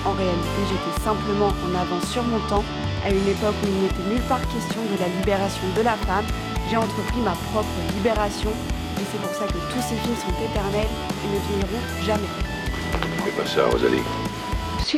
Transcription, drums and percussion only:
0.43 open hi-hat soft
0.97 kick loud
0.97 open hi-hat medium
1.50 kick medium
1.50 open hi-hat medium
2.03 snare loud
2.03 open hi-hat medium
2.56 kick medium
2.56 snare medium
2.84 mid tom medium
2.97 floor tom medium
3.10 kick loud
3.10 crash loud
3.37 open hi-hat medium
3.63 snare medium
3.63 open hi-hat medium
3.90 kick medium
3.90 open hi-hat soft
4.17 kick medium
4.17 open hi-hat medium
4.44 kick medium
4.44 open hi-hat medium
4.70 snare loud
4.70 open hi-hat medium
4.97 open hi-hat medium
5.23 kick loud
5.23 open hi-hat medium
5.51 open hi-hat medium
5.76 snare medium
5.76 open hi-hat medium
6.03 kick medium
6.03 open hi-hat soft
6.28 kick medium
6.28 open hi-hat medium
6.56 kick medium
6.56 open hi-hat medium
6.82 snare loud
6.82 open hi-hat medium
7.08 kick loud
7.08 open hi-hat medium
7.35 open hi-hat medium
7.63 open hi-hat medium
7.89 snare medium
7.89 open hi-hat medium
8.16 kick medium
8.16 open hi-hat soft
8.43 kick medium
8.43 open hi-hat medium
8.70 kick medium
8.70 open hi-hat soft
8.97 snare medium
8.97 open hi-hat medium
9.24 open hi-hat medium
9.50 kick loud
9.50 open hi-hat medium
9.78 open hi-hat medium
10.04 snare loud
10.04 open hi-hat medium
10.30 kick medium
10.30 open hi-hat soft
10.56 kick medium
10.56 open hi-hat medium
10.70 snare soft
10.83 kick medium
10.83 open hi-hat medium
11.10 snare loud
11.10 open hi-hat medium
11.35 open hi-hat medium
11.62 kick loud
11.62 open hi-hat medium
11.89 open hi-hat medium
12.15 snare medium
12.15 open hi-hat medium
12.41 kick medium
12.41 open hi-hat medium
12.66 kick medium
12.66 open hi-hat medium
12.80 snare soft
12.92 kick medium
12.92 open hi-hat medium
13.19 snare loud
13.19 open hi-hat medium
13.46 open hi-hat medium
13.71 kick loud
13.71 open hi-hat medium
13.98 open hi-hat medium
14.25 snare loud
14.25 open hi-hat medium
14.52 kick medium
14.52 open hi-hat soft
14.79 kick medium
14.79 open hi-hat medium

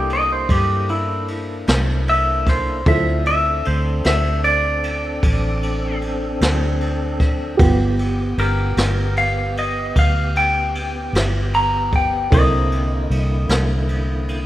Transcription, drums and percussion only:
0.10 ride medium
0.49 kick medium
0.49 ride medium
0.89 ride medium
1.28 ride medium
1.67 snare loud
1.67 ride medium
2.08 ride medium
2.47 kick medium
2.47 snare soft
2.47 ride medium
2.86 kick loud
2.86 ride medium
3.25 ride medium
3.65 ride medium
4.04 snare loud
4.04 ride medium
4.44 ride medium
4.83 ride medium
5.23 kick medium
5.23 ride medium
5.63 ride medium
6.01 ride medium
6.41 snare loud
6.41 ride medium
6.81 ride medium
7.20 kick medium
7.20 snare soft
7.20 ride medium
7.59 kick loud
7.59 ride medium
7.99 ride medium
8.38 ride medium
8.77 snare loud
8.77 ride medium
9.17 ride medium
9.57 ride medium
9.96 kick medium
9.96 ride medium
10.36 ride medium
10.75 ride medium
11.15 snare loud
11.15 ride loud
11.54 ride medium
11.92 kick medium
11.92 ride medium
12.32 kick loud
12.32 ride medium
12.71 ride medium
13.11 ride medium
13.49 snare loud
13.49 ride medium
13.89 ride medium
14.28 ride medium

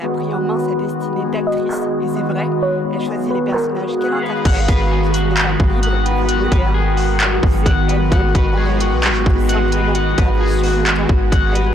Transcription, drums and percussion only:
1.71 clap loud
3.31 open hi-hat medium
3.54 clap loud
4.45 kick loud
4.45 closed hi-hat medium
4.45 crash medium
4.68 kick medium
4.68 closed hi-hat medium
5.14 closed hi-hat medium
5.37 clap loud
5.37 closed hi-hat medium
5.60 kick loud
5.83 closed hi-hat medium
6.06 closed hi-hat medium
6.29 closed hi-hat medium
6.52 kick medium
6.52 closed hi-hat medium
6.97 open hi-hat medium
7.20 clap loud
7.20 closed hi-hat medium
7.43 kick loud
7.66 kick medium
7.66 closed hi-hat medium
7.89 closed hi-hat medium
8.12 kick loud
8.12 closed hi-hat medium
8.35 kick loud
8.35 closed hi-hat medium
8.80 closed hi-hat medium
9.03 clap loud
9.03 closed hi-hat medium
9.26 kick loud
9.49 closed hi-hat medium
9.72 closed hi-hat medium
9.95 closed hi-hat medium
10.18 kick medium
10.18 closed hi-hat medium
10.63 open hi-hat medium
10.86 clap loud
10.86 closed hi-hat medium
11.09 kick loud
11.32 kick medium
11.32 closed hi-hat medium
11.55 closed hi-hat medium

